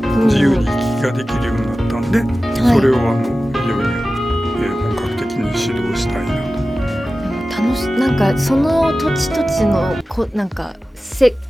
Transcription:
X:1
M:4/4
L:1/16
Q:"Swing 16ths" 1/4=120
K:Bbm
V:1 name="Alto saxophone"
z16 | z12 A2 B2 | A4 F A2 G2 F2 E F G2 F- | F2 E4 D2 E2 F4 G2- |
G4 z2 A2 G2 _F4 G =F |]
V:2 name="Tine electric piano"
[B,DFAc]4 z [B,DFAe]4 z [B,DFAd]3 z [B,DFAB]2- | [B,DFAB]2 z [B,DFAe]3 z [B,DFAd]4 z [B,DFAc]3 z | [B,CEFA]3 [B,CEFA]4 z [B,CEFB]3 z [B,CEFB]3 z | [G,B,DEA]3 [G,B,DEF]4 z [G,B,DEA]3 z [G,B,DEA]3 z |
[G,_CD_FA]3 [G,CDFB]4 z [G,CDFB]3 z [G,CDFA]3 z |]
V:3 name="Upright bass" clef=bass
B,,, z B,,2 B,,, B,,4- B,, B,,,4 B,, z | B,,,2 F,, z B,,, B,,4- B,, D,,2 C,,2 B,,,2 | B,,,2 F,, z B,,, z A,,2 F,, z2 A,,, B,,,3 B,,, | A,,, z C,, z C,, z A,, z A,,,2 z6 |
G,,,2 D,, z G,,, z E,,2 D,, z2 _F,,, G,,,3 D,, |]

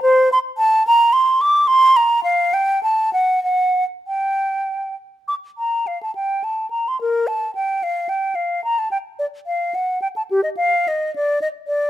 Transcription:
X:1
M:3/4
L:1/16
Q:1/4=108
K:Gm
V:1 name="Flute"
c2 c'2 a2 b2 c'2 d'2 | c'2 b2 f2 g2 a2 ^f2 | ^f3 z g6 z2 | [K:Bb] d'2 b2 f a g2 a2 b c' |
B2 a2 g2 f2 g2 f2 | b a g2 d2 f2 _g2 =g a | G e f2 e2 d2 e2 d2 |]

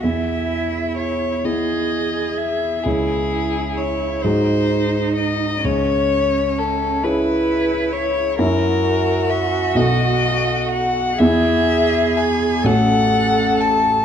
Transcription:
X:1
M:6/8
L:1/8
Q:3/8=43
K:E
V:1 name="Violin"
e2 c d2 e | G2 c ^B2 d | c2 A B2 c | ^A2 e d2 f |
e2 g f2 a |]
V:2 name="Cello"
E3 G3 | E3 D3 | C3 E3 | F6 |
G3 A3 |]
V:3 name="Grand piano"
E,,3 [B,EG]3 | [C,,CEG]3 [G,,DFG]3 | C,,3 [CEG]3 | [F,,CEF]3 [B,,,B,FA]3 |
[E,,B,EG]3 [A,,,A,CF]3 |]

